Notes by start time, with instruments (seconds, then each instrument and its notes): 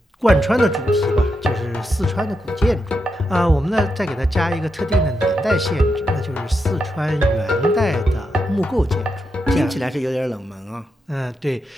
0.29 balafon C#5, bombo low, djembe slap, djembe bass
0.58 balafon A#4, bombo rim, cowbell, djembe slap, djembe tone
0.75 bombo rim
0.87 balafon G#4, djembe slap, djembe bass
1.03 cowbell, djembe slap, djembe tone
1.11 balafon G#4
1.18 balafon F#4, bombo low
1.33 bombo rim
1.45 bombo rim, cowbell, djembe tone, djembe bass
1.75 bombo rim, djembe slap
1.90 bombo rim, bombo low, djembe slap
2.03 cowbell, djembe tone, djembe bass
2.19 bombo rim
2.33 bombo rim, djembe slap
2.48 cowbell, djembe tone
2.62 bombo low, djembe slap, djembe bass
2.91 bombo rim, cowbell, djembe slap, djembe tone
3.06 bombo rim
3.20 djembe slap, djembe bass
3.35 cowbell, djembe slap, djembe tone
3.49 bombo low
3.64 bombo rim
3.77 bombo rim, cowbell, djembe tone, djembe bass
4.07 bombo rim, djembe slap
4.22 bombo rim, bombo low, djembe slap
4.35 cowbell, djembe tone, djembe bass
4.52 bombo rim
4.79 cowbell, djembe tone
4.92 balafon D#5, bombo low, djembe slap, djembe bass
5.21 balafon C#5, bombo rim, cowbell, djembe slap, djembe tone
5.38 bombo rim
5.50 balafon A#4, djembe slap, djembe bass
5.65 cowbell, djembe slap, djembe tone
5.79 balafon G#4, bombo low
5.95 bombo rim
6.07 bombo rim, cowbell, djembe tone, djembe bass
6.36 bombo rim, djembe slap
6.51 bombo rim, bombo low, djembe slap
6.65 cowbell, djembe tone, djembe bass
6.81 bombo rim
6.94 bombo rim, djembe slap
7.08 cowbell, djembe tone
7.21 balafon C#5, bombo low, djembe slap, djembe bass
7.49 balafon A#4, bombo rim, cowbell, djembe slap, djembe tone
7.63 balafon G#4, bombo rim, djembe slap
7.80 djembe slap, djembe bass
7.93 cowbell, djembe slap, djembe tone
8.06 balafon F#4, bombo low, djembe slap
8.35 bombo rim, cowbell, djembe slap, djembe tone, djembe bass
8.63 djembe slap
8.78 bombo low
8.91 cowbell, djembe slap, djembe tone, djembe bass
9.06 bombo rim, djembe slap
9.34 cowbell, djembe tone
9.47 balafon C#4, bombo low, cowbell, djembe bass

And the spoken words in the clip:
贯穿的主题吧，就是四川的古建筑啊。我们呢再给它加一个特定的年代限制，那就是四川元代的木构建筑。听起来是有点冷门啊。嗯，对。